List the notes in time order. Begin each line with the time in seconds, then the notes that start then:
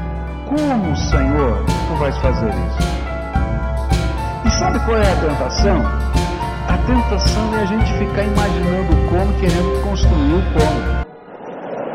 Already playing: E2 E3 G#3 B3 D4 E4 G#4 B4 D5
0.00 B2 D4
0.15 D4 E4 B4
0.27 G#3 D4 E4 D5
0.32 B4
0.55 E3 G#3 B3 D4 E4 B4, snare
0.83 G#3 D4 E4 F#5, mid tom
0.87 B4
0.98 D4 E4 B4, floor tom
1.11 A1 A2 E3 A3 C#4 E4 A4 E5, kick, floor tom, tambourine
1.39 E4 A4 C#6
1.55 A3 C#4 E4 A4
1.67 A2 E3 A3 C#4 E4 A4 A5, kick, snare, tambourine
1.94 A3 C#4 E4 G4 A4 A#5, floor tom, tambourine
1.98 A4
2.10 A3 C#4 E4 A4, tambourine
2.21 E2 C#4 E4 A5, kick, floor tom, tambourine
2.38 A3 C#4 E4 A4
2.49 A3 C#4 E4 C#5 G5, tambourine
2.53 E4 A4
2.66 tambourine
2.77 A2 E3 A3 C#4 E4 F5, kick, snare, tambourine
2.82 A4
3.06 A3 C#4 E4 E5
3.10 E4 A4
3.22 A3 C#4 E4 A4, tambourine
3.33 A1 A2 E3 A3 C#4 E4 A4 G5, kick, floor tom, tambourine
3.63 E4
3.77 A3 C#4 E4 A4, tambourine
3.89 A2 E3 A3 C#4 E4 A4 G5, kick, snare, tambourine
4.04 tambourine
4.17 A3 C#4 E4 F4 A4 A5, floor tom, tambourine
4.21 A4
4.32 A3 C#4 E4 A4, tambourine
4.46 E2 C#4 E5, kick, floor tom, tambourine
4.61 A3 C#4 E4 A4
4.74 A3 C#4 E4 A4 C#5, tambourine
4.88 tambourine
5.02 A2 E3 A3 C#4 E4 A4, kick, snare, tambourine
5.29 A3 C#4 E4 F4 A4 A5, tambourine
5.44 A3 C#4 E4 A4, tambourine
5.57 D2 D3 F3 A3 D4 F4 A4 F5, kick, floor tom, tambourine
5.84 F4 A4 C#6
6.00 D4 F4 A4, tambourine
6.13 D3 A3 D4 F4 A4 A5, kick, snare, tambourine
6.28 tambourine
6.40 A3 D4 F4 A4 A#5, floor tom, tambourine
6.55 D4 F4 A4, tambourine
6.69 A1 D4, kick, floor tom, tambourine
6.83 D4 F4 A4
6.95 A3 D4 F4 D5 A#5, tambourine
7.00 A4
7.11 tambourine
7.25 D3 A3 D4 F4 A4, kick, snare, tambourine
7.51 A3 D4 F4 A4 A5, tambourine
7.67 D4 F4 A4, tambourine
7.79 C2 C3 F3 G3 C4 G4 F#5, kick, floor tom, tambourine
7.83 C4 G4 C5
8.09 F4, floor tom, tambourine
8.22 G3 C4 G4 C5, tambourine
8.35 C3 F3 G3 C4 G4 C5, kick, snare, tambourine
8.50 tambourine
8.63 G3 C4 G4 C5, floor tom, tambourine
8.78 G3 C4 G4 C5
8.91 G2 C4, kick, floor tom, tambourine
9.05 G3 C4 G4 C5, tambourine
9.19 G3 C4 G4 C5, floor tom, tambourine
9.32 tambourine
9.46 C3 F3 G3 C4 G4 C5, kick, snare, tambourine
9.75 G3 C4 F4 G4 C5, floor tom, tambourine
9.88 G3 C4 G4 C5, tambourine
10.03 D2 D3 A3 C4 D4 F4 C5, kick, floor tom, crash
10.30 A3 C4 F4 C5
10.44 C4 F4 C5
10.57 D3 A3 C4 D4 F4 C5 F5, kick, snare
10.86 A3 C4 F4 C5, floor tom